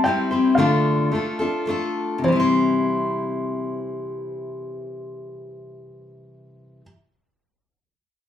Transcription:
0.04 G3 C4 E4 G5
0.09 C5
0.31 G3 C4 E4 C5
0.55 D3 A3 D4 F5
0.59 F4 A4
1.12 A3 D4 F4 A4
1.39 D4 F4 A4
1.67 A3 D4 F4 A4
2.18 C3
2.24 E3 C5
2.28 G3
2.32 C4 E4
2.40 C5

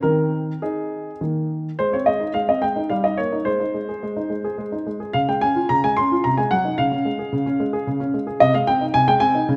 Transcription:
0.03 D#3 C4 A#4
0.62 D#4 G#4
1.21 D#3 A#3
1.79 G#3 C5
1.93 C4 C#5
2.06 G#3 D#5
2.20 D#4
2.34 G#3 F5
2.49 C4 D#5
2.62 G#3 G5
2.76 D#4
2.89 G3 F5
3.04 D#4 D#5
3.17 A#3 C#5
3.32 D#4
3.45 G#3 C5
3.60 D#4
3.74 G#3
3.89 G#4
4.03 G#3
4.17 D#4
4.30 G#3
4.44 G#4
4.58 G#3
4.72 D#4
4.87 G#3
5.00 G#4
5.13 C#3 F5
5.28 G#3 G5
5.41 C#4 G#5
5.55 F4
5.69 C#3 A#5
5.84 G#3 G#5
5.97 C#4 C6
6.12 F4
6.24 C3 A#5
6.37 G#3 G#5
6.51 F#3 F#5
6.65 D#4
6.78 C#3 F5
6.92 C#4
7.05 G#3
7.19 G#4
7.33 C#3
7.46 C#4
7.60 G#3
7.73 G#4
7.87 C#3
8.00 C#4
8.14 G#3
8.27 G#4
8.40 C3 D#5
8.54 G#3 F5
8.67 C4 G5
8.81 D#4
8.94 C3 G#5
9.08 G#3 G5
9.20 C4 G#5
9.35 D#4
9.49 C#3

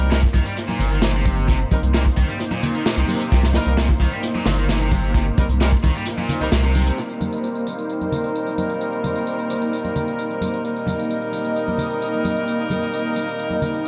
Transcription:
Already playing: A#3 D#4 C5
0.00 C2
0.11 A#2 G3 C4 D#4 A#4, snare, closed hi-hat, tambourine
0.23 kick, tambourine
0.34 C2 D#3, kick, closed hi-hat, tambourine
0.45 G3, tambourine
0.57 closed hi-hat, tambourine
0.68 A#2, tambourine, high conga
0.79 G1, closed hi-hat, tambourine, low conga
0.91 D#3, tambourine
1.02 A#2, snare, closed hi-hat, tambourine
1.14 C3, tambourine
1.25 kick, closed hi-hat, tambourine, high conga
1.37 tambourine
1.48 C3, kick, closed hi-hat, tambourine
1.60 tambourine
1.71 G3 C4 D#4 A#4, kick, closed hi-hat, tambourine, high conga, low conga
1.83 C2, closed hi-hat, tambourine
1.94 A#2 G3 C4 D#4 A#4, snare, closed hi-hat, tambourine
2.06 kick, tambourine
2.17 C2 D#3, kick, closed hi-hat, tambourine
2.29 G3, closed hi-hat, tambourine
2.40 closed hi-hat, tambourine
2.51 A#2, tambourine, high conga
2.63 closed hi-hat, tambourine, low conga
2.75 D#3, tambourine
2.85 A#2, snare, closed hi-hat, tambourine
2.97 C2 C3, tambourine
3.08 open hi-hat, tambourine, high conga
3.20 closed hi-hat, tambourine
3.31 C2 C3, kick, closed hi-hat, tambourine
3.43 snare, tambourine
3.53 G3 C4 D#4 A#4, snare, closed hi-hat, tambourine, high conga, low conga
3.66 C2, tambourine
3.77 A#2, snare, closed hi-hat, tambourine
3.89 kick, tambourine
4.00 C2 D#3, kick, closed hi-hat, tambourine
4.12 G3, tambourine
4.23 closed hi-hat, tambourine
4.35 A#2, tambourine, high conga
4.46 G1, snare, closed hi-hat, tambourine, low conga
4.57 D#3, tambourine
4.69 A#2, snare, closed hi-hat, tambourine
4.81 C3, tambourine
4.91 kick, closed hi-hat, tambourine, high conga
5.04 tambourine
5.14 C3, kick, closed hi-hat, tambourine
5.27 tambourine
5.38 G3 C4 D#4 A#4, kick, closed hi-hat, tambourine, high conga, low conga
5.49 C2, closed hi-hat, tambourine
5.61 A#2 G3 C4 D#4 A#4, snare, closed hi-hat, tambourine
5.72 kick, tambourine
5.83 C2 D#3, kick, closed hi-hat, tambourine
5.95 G3, closed hi-hat, tambourine
6.05 closed hi-hat, tambourine
6.18 A#2, tambourine, high conga
6.29 closed hi-hat, tambourine, low conga
6.41 C2 D#3 G3 C4 D#4 A#4, tambourine
6.52 C2 A#2, snare, closed hi-hat, tambourine
6.63 C3, tambourine
6.75 open hi-hat, tambourine, high conga
6.87 closed hi-hat, tambourine
6.98 G3 A#3 C4 D#4 A#4 C5, tambourine
7.10 tambourine
7.21 tambourine, high conga, low conga
7.33 tambourine
7.44 tambourine
7.55 tambourine
7.67 tambourine
7.79 tambourine
7.89 tambourine
8.01 tambourine, high conga
8.12 tambourine, low conga
8.24 tambourine
8.35 tambourine
8.47 tambourine
8.58 tambourine, high conga
8.70 tambourine
8.81 tambourine
8.93 tambourine
9.04 tambourine, high conga, low conga
9.15 tambourine
9.27 tambourine
9.39 tambourine
9.50 tambourine
9.62 tambourine
9.73 tambourine
9.85 tambourine, high conga
9.96 tambourine, low conga
10.08 tambourine
10.19 tambourine
10.31 tambourine
10.41 tambourine, high conga
10.54 tambourine
10.64 G3 C4 D#4 A#4 D#5, tambourine
10.76 tambourine
10.87 tambourine, high conga, low conga
10.99 tambourine
11.11 tambourine
11.22 tambourine
11.33 tambourine
11.45 tambourine
11.56 tambourine
11.68 tambourine, high conga
11.78 tambourine, low conga
11.90 tambourine
12.02 tambourine
12.14 tambourine
12.25 tambourine, high conga
12.36 tambourine
12.48 tambourine
12.59 tambourine
12.70 tambourine, high conga, low conga
12.82 tambourine
12.94 tambourine
13.05 tambourine
13.16 tambourine
13.28 tambourine
13.39 tambourine
13.50 tambourine, high conga
13.62 tambourine, low conga
13.74 tambourine

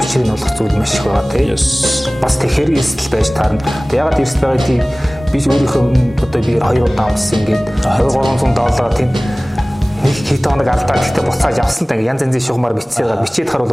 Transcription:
Already playing: C#3 C4
0.00 C2 F4 G#5, snare, closed hi-hat
0.24 C#2 G#4, closed hi-hat
0.45 F5, kick, closed hi-hat
0.69 C#2 G#4, kick, closed hi-hat
0.91 C2 F4 D#5, snare, closed hi-hat
1.13 C2 G#4 C#5, kick, open hi-hat
1.38 C#2 C#3, kick, closed hi-hat
1.61 C4, kick, closed hi-hat
1.72 C2
1.83 C#2 F4 C5, snare, closed hi-hat
2.06 A#1 G#4 C5, closed hi-hat
2.29 C2 C4, kick, closed hi-hat
2.52 C#2 F#4, kick, closed hi-hat
2.63 G#4
2.74 F4, snare, closed hi-hat
2.98 C#2 G#4, open hi-hat
3.20 D#2 D#3 C#5, kick, closed hi-hat
3.43 C#4, kick, closed hi-hat
3.56 C#2
3.66 C#2 D#4 G#5, snare, closed hi-hat
3.89 D#2 A#4, closed hi-hat
4.11 C#4 F#5, kick, closed hi-hat
4.35 D#2 A#4, kick, closed hi-hat
4.57 C#2 D#4 F5, snare, closed hi-hat
4.79 C#2 A#4 D#5, kick, open hi-hat
5.04 D#2 D#3, kick, closed hi-hat
5.27 C#4, kick, closed hi-hat
5.39 C#2
5.49 D#2 C#4 C#5, snare, closed hi-hat
5.61 D#4
5.71 C2 A#4 C#5, closed hi-hat
5.95 C#2 C#4, kick, closed hi-hat
6.18 D#2 A#4, kick, closed hi-hat
6.41 D#4, snare
6.52 high tom
6.63 F#1 A#4, mid tom
6.75 floor tom
6.85 G#1 G#2 C5, kick, crash
7.07 F#3 D#5, kick, closed hi-hat
7.21 F#1
7.32 F#1 C4, snare, closed hi-hat
7.52 G#1 D#4 D#5, closed hi-hat
7.77 F#3, kick, closed hi-hat
8.00 G#1 D#4, kick, closed hi-hat
8.23 F#1 A#3, snare, closed hi-hat
8.35 C4
8.45 F#1 D#4 F5, kick, open hi-hat
8.66 G#1 G#2 F#5, kick, closed hi-hat
8.91 F#3, kick, closed hi-hat
9.02 F#1
9.13 G#1 C4, snare, closed hi-hat
9.36 F1 C#4, closed hi-hat
9.47 D#4
9.58 F#1 F#3 G#5, kick, closed hi-hat
9.81 G#1 D#4, kick, closed hi-hat
10.04 C4, snare, closed hi-hat
10.27 F#1 F#2, open hi-hat
10.49 F#2 C#5, kick, closed hi-hat
10.72 F3, kick, closed hi-hat
10.84 F#1
10.94 F1 A#3 F#5, snare, closed hi-hat
11.18 F1 C#4, closed hi-hat
11.40 F3 F5, kick, closed hi-hat
11.63 F#1 C#4, kick, closed hi-hat

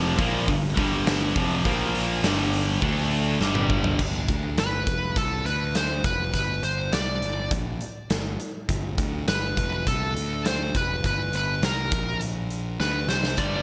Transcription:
Already playing: F1 F2 C3 F3
0.17 A#1 A#2 F3 A#3, kick, open hi-hat
0.21 F3
0.48 G1 G2 D3, kick, open hi-hat
0.75 G1 G2 D3 G3, kick, open hi-hat
1.07 snare, open hi-hat
1.35 F1 F2 C3 F3, kick, open hi-hat
1.64 A#1 A#2 F3 A#3, kick, open hi-hat
1.95 open hi-hat
2.22 G1 G2 D3 G3, snare, open hi-hat
2.53 open hi-hat
2.81 D2 D3 A3 D4, kick, open hi-hat
3.11 open hi-hat
3.39 G1 G2 D3 G3, snare
3.55 mid tom
3.70 kick
3.84 floor tom
3.99 G1, kick, crash
4.29 D2, kick, closed hi-hat
4.58 G1 B4, snare, closed hi-hat
4.87 F1, kick, closed hi-hat
5.16 C2 A4, kick, closed hi-hat
5.45 D2 B4, closed hi-hat
5.75 C5, snare, closed hi-hat
6.04 F1 B4, kick, closed hi-hat
6.34 G1 B4, kick, closed hi-hat
6.63 G1 C5, closed hi-hat
6.92 C2 D5, snare, closed hi-hat
7.22 G1, closed hi-hat
7.51 A#1, kick, closed hi-hat
7.81 muted picked electric bass stroke, closed hi-hat
8.10 G1, snare, closed hi-hat
8.40 muted picked electric bass stroke, closed hi-hat
8.69 G1, kick, closed hi-hat
8.98 D2, kick, closed hi-hat
9.28 G1 B4, snare, closed hi-hat
9.57 F1, kick, closed hi-hat
9.87 C2 A4, kick, closed hi-hat
10.15 D2, closed hi-hat
10.45 C5, snare, closed hi-hat
10.75 F1 B4, kick, closed hi-hat
11.04 G1 B4, kick, closed hi-hat
11.32 G1 B4, closed hi-hat
11.62 C2 A#4, snare, closed hi-hat
11.92 A#1, kick, closed hi-hat
12.21 closed hi-hat
12.50 closed hi-hat
12.80 D2 B4, snare
13.08 C2 C5, snare
13.23 snare
13.37 G1 G2 D3 G3 D5, kick, closed hi-hat

